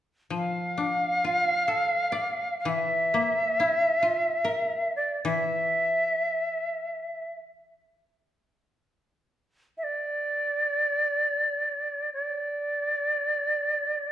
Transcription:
0.30 3.03 F3 soft
0.36 2.56 F5 medium
0.78 2.58 D4 soft
1.24 3.05 F4 soft
1.68 3.49 A4 soft
2.12 3.93 D5 soft
2.59 2.69 F5 soft
2.65 5.24 E3 soft
2.65 4.95 E5 medium
3.14 4.89 A#3 soft
3.60 5.33 E4 soft
4.03 5.76 F4 soft
4.45 6.19 A#4 soft
4.96 5.23 D5 medium
5.25 7.83 E3 soft
5.25 7.34 E5 medium
9.77 9.85 E5 soft
9.83 12.13 D5 medium
12.13 14.12 D5 medium

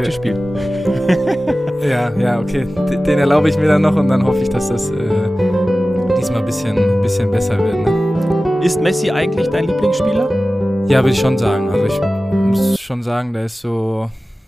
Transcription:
0.00 0.83 B2 medium
0.00 0.52 B4 medium
0.26 0.82 G3 soft
0.26 0.83 D4 soft
0.55 0.85 D5 medium
0.85 1.48 C3 soft
0.85 1.47 G3 soft
0.85 1.47 E4 soft
0.85 1.47 C5 medium
1.49 2.73 D3 soft
1.49 2.72 B4 medium
2.15 2.73 G3 soft
2.15 2.74 D4 soft
2.77 3.37 D3 soft
2.77 3.36 F#3 soft
2.77 3.35 D4 soft
2.77 3.07 D5 medium
3.07 3.22 C5 medium
3.23 3.38 A4 medium
3.38 5.08 G2 soft
3.38 4.23 B4 medium
3.70 4.56 G3 soft
3.99 4.54 D4 soft
4.27 5.12 C4 soft
4.27 4.54 A4 medium
4.55 5.12 D4 soft
4.55 5.09 G4 medium
4.83 5.11 D3 soft
5.10 6.74 G2 medium
5.10 5.38 A4 medium
5.39 6.23 F#3 soft
5.39 5.53 B4 medium
5.53 5.67 C5 medium
5.67 6.22 C4 soft
5.67 6.08 B4 medium
5.98 6.78 B3 soft
6.10 6.22 C5 medium
6.22 6.78 C4 medium
6.22 6.75 D5 medium
6.50 6.77 D3 soft
6.77 7.85 G2 medium
6.77 7.56 B4 medium
7.04 7.88 G3 medium
7.33 7.89 B3 medium
7.59 7.88 A3 soft
7.59 7.72 A4 medium
7.73 7.86 F#4 medium
7.87 8.45 E3 medium
7.87 8.15 G4 medium
8.15 8.43 G3 soft
8.15 8.44 C4 soft
8.15 8.30 E4 medium
8.30 8.45 G4 medium
8.45 10.26 D3 medium
8.45 9.18 F#4 medium
8.76 9.38 A3 soft
9.06 9.69 D4 soft
9.22 9.37 G4 medium
9.37 10.31 C4 soft
9.37 9.53 B4 medium
9.53 9.68 A4 medium
9.69 10.32 D4 soft
9.69 9.83 B4 medium
9.83 9.99 C5 medium
10.00 10.31 A3 soft
10.00 10.15 D5 medium
10.15 10.30 C5 medium
10.30 12.00 G2 medium
10.30 10.88 B4 medium
10.60 11.18 G3 soft
10.90 11.46 D4 soft
10.90 11.03 A4 medium
11.03 11.17 G4 medium
11.18 12.03 C4 soft
11.18 11.45 A4 medium
11.46 12.04 D4 soft
11.46 11.73 G4 medium
11.74 12.03 D3 soft
11.74 11.89 B4 medium
11.89 12.03 D5 medium
12.02 12.76 G2 medium
12.02 12.76 E5 medium
12.32 12.76 G3 medium
12.58 12.76 C4 medium

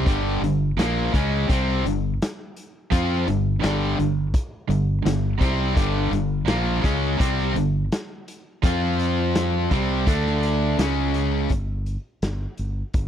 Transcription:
0.07 0.39 G1 medium
0.07 0.41 G2 medium
0.07 0.41 D3 medium
0.07 0.42 G3 medium
0.07 kick loud
0.07 closed hi-hat medium
0.42 0.75 G1 medium
0.42 0.71 G2 medium
0.42 0.71 D3 medium
0.42 closed hi-hat medium
0.77 1.10 A#1 loud
0.77 1.13 A#2 medium
0.77 1.13 F3 medium
0.77 1.13 A#3 medium
0.77 snare loud
0.77 closed hi-hat medium
1.14 1.47 C#2 loud
1.14 1.49 C#3 medium
1.14 1.49 G#3 loud
1.14 1.50 C#4 loud
1.14 kick medium
1.14 closed hi-hat medium
1.50 1.82 C2 medium
1.50 1.84 C3 medium
1.50 1.85 G3 medium
1.50 1.85 C4 loud
1.50 kick loud
1.50 closed hi-hat medium
1.85 2.18 G1 medium
1.85 2.14 G2 medium
1.85 2.14 D3 medium
1.85 closed hi-hat medium
2.22 snare loud
2.22 closed hi-hat medium
2.57 closed hi-hat medium
2.91 3.25 F2 medium
2.91 3.26 F3 loud
2.91 3.26 C4 loud
2.91 3.26 F4 loud
2.91 kick medium
2.91 closed hi-hat medium
3.27 3.61 G1 medium
3.27 3.56 G2 medium
3.27 3.56 D3 medium
3.27 closed hi-hat medium
3.62 3.97 G1 loud
3.62 3.97 G2 medium
3.62 3.97 D3 medium
3.62 3.97 G3 medium
3.62 snare loud
3.62 closed hi-hat medium
3.99 4.32 G1 medium
3.99 4.27 G2 medium
3.99 4.27 D3 medium
3.99 closed hi-hat medium
4.34 kick loud
4.34 closed hi-hat medium
4.69 5.03 G1 medium
4.69 4.98 G2 medium
4.69 4.99 D3 medium
4.69 closed hi-hat medium
5.05 5.39 G1 medium
5.05 5.34 G2 medium
5.05 5.34 D3 medium
5.05 snare loud
5.05 closed hi-hat medium
5.41 5.74 C2 loud
5.41 5.76 C3 medium
5.41 5.76 G3 medium
5.41 5.76 C4 loud
5.41 kick loud
5.41 closed hi-hat medium
5.76 6.10 G1 medium
5.76 6.11 G2 medium
5.76 6.12 D3 medium
5.76 6.12 G3 loud
5.76 kick loud
5.76 closed hi-hat medium
6.11 6.45 G1 medium
6.11 6.42 G2 medium
6.11 6.42 D3 medium
6.11 closed hi-hat medium
6.47 6.81 A#1 loud
6.47 6.83 A#2 medium
6.47 6.84 F3 loud
6.47 6.84 A#3 medium
6.47 snare loud
6.47 closed hi-hat medium
6.84 7.18 C#2 medium
6.84 7.19 C#3 loud
6.84 7.19 G#3 medium
6.84 7.20 C#4 loud
6.84 kick loud
6.84 closed hi-hat medium
7.19 7.53 C2 loud
7.19 7.54 C3 medium
7.19 7.55 G3 medium
7.19 7.55 C4 loud
7.19 kick loud
7.19 closed hi-hat medium
7.39 snare soft
7.54 7.88 G1 medium
7.54 7.85 G2 medium
7.54 7.85 D3 medium
7.54 closed hi-hat medium
7.92 snare loud
7.92 closed hi-hat medium
8.28 closed hi-hat medium
8.63 9.67 F2 medium
8.63 9.71 F3 medium
8.63 9.71 C4 loud
8.63 9.71 F4 loud
8.63 kick loud
8.63 closed hi-hat medium
8.99 closed hi-hat medium
9.35 snare loud
9.35 closed hi-hat loud
9.71 10.05 C2 medium
9.71 10.06 C3 medium
9.71 10.07 G3 loud
9.71 10.07 C4 loud
9.71 kick loud
9.71 closed hi-hat medium
10.07 10.75 D2 medium
10.07 10.77 D3 medium
10.07 10.78 A3 medium
10.07 10.78 D4 loud
10.07 kick loud
10.07 closed hi-hat loud
10.26 snare soft
10.43 closed hi-hat medium
10.78 11.46 C#2 medium
10.78 11.50 C#3 medium
10.78 11.50 G#3 medium
10.78 11.50 C#4 loud
10.78 snare loud
10.78 closed hi-hat loud
11.14 closed hi-hat medium
11.49 11.96 G1 medium
11.49 kick medium
11.49 closed hi-hat medium
11.86 closed hi-hat soft
12.22 12.45 G1 medium
12.22 snare medium
12.22 closed hi-hat medium
12.57 12.82 G1 medium
12.57 closed hi-hat medium
12.94 13.08 G1 medium
12.94 kick loud
12.94 closed hi-hat medium

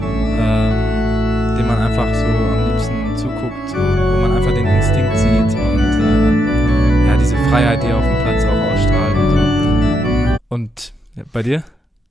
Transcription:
0.01 2.81 A1 medium
0.01 2.81 A2 medium
0.01 0.22 C#4 medium
0.01 2.81 E5 medium
0.25 0.45 D4 medium
0.47 0.68 E4 medium
0.70 1.70 F#4 medium
1.88 2.08 E4 medium
2.12 2.31 D4 medium
2.34 2.54 C#4 medium
2.57 2.77 B3 medium
2.81 3.01 C#4 medium
3.05 3.24 D4 medium
3.29 3.48 E4 medium
3.51 3.70 C#4 medium
3.73 4.51 F#1 medium
3.73 4.52 F#2 medium
3.73 4.52 F#4 medium
3.73 3.93 D5 medium
3.97 4.24 C#5 medium
4.42 4.61 B4 medium
4.64 4.92 G1 medium
4.64 4.92 G2 medium
4.64 5.43 E4 medium
4.64 4.84 A4 medium
4.88 5.07 B4 medium
5.10 5.38 A1 medium
5.10 5.38 A2 medium
5.10 5.38 C#5 medium
5.55 5.83 B1 medium
5.55 5.83 B2 medium
5.55 7.11 D4 medium
5.55 5.75 D5 medium
5.78 5.97 F#5 medium
6.00 6.28 A1 medium
6.00 6.28 A2 medium
6.00 6.28 E5 medium
6.46 7.23 B1 medium
6.46 7.24 B2 medium
6.46 6.65 D5 medium
6.68 6.87 C#5 medium
6.89 7.17 B4 medium
7.34 7.62 C#2 medium
7.34 7.63 C#3 medium
7.34 7.62 C#4 medium
7.34 7.54 A4 medium
7.57 7.86 C#5 medium
7.80 8.08 B1 medium
7.80 8.08 B2 medium
7.80 8.96 E4 medium
8.02 8.22 B4 medium
8.26 8.53 A1 medium
8.26 8.53 A2 medium
8.26 8.45 A4 medium
8.47 8.75 B4 medium
8.70 8.98 G1 medium
8.70 8.98 G2 medium
8.92 9.12 C#5 medium
9.14 9.42 F#1 medium
9.14 9.42 F#2 medium
9.14 9.92 D4 medium
9.14 9.34 D5 loud
9.36 9.64 F#5 loud
9.58 9.87 A1 medium
9.58 9.87 A2 medium
9.81 10.01 E5 medium
10.04 10.32 B1 medium
10.04 10.32 B2 medium
10.04 10.24 F#4 medium
10.04 10.38 D5 loud
10.26 10.38 G4 medium

